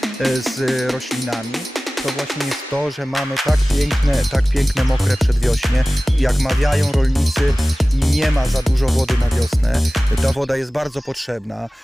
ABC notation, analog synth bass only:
X:1
M:4/4
L:1/16
Q:1/4=139
K:Eblyd
V:1 name="Analog synth bass" clef=bass
z16 | z16 | z2 G,,, z2 G,,, G,,, z3 G,,, z3 G,, z | z2 G,,, z2 G,,, G,,, z3 G,,, z3 G,, z |
z2 E,, z2 E,, E,, z3 E,, z3 E,,, z | z2 E,, z2 E,, E,, z3 E,, z3 E,, z |]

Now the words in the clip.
e, z roślinami. To właśnie jest to, że mamy tak piękne, tak piękne mokre przedwiośnie. Jak mawiają rolnicy, nie ma za dużo wody na wiosnę. Ta woda jest bardzo potrzebna.